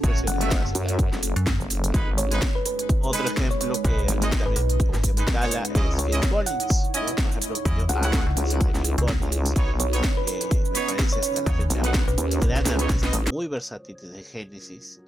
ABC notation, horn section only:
X:1
M:4/4
L:1/16
Q:"Swing 16ths" 1/4=126
K:G#phr
V:1 name="Horn section"
[A,Fc] z2 [A,Fe]2 z8 z3 | [G,DB] z2 [G,DB] z6 [G,DB] z4 z | [G,DB] z2 [G,Dd]2 z6 [G,DB] z [G,Dc] z2 | [CEd] z2 [CEd] z6 [CEd] z4 z |
[CEd] z2 [CEf]2 z8 z3 | [B,Dc] z2 [B,Dc] z6 [B,Dc] z4 z | [B,Dc] z2 [B,Df]2 z6 [B,Dc] z [B,Dd] z2 |]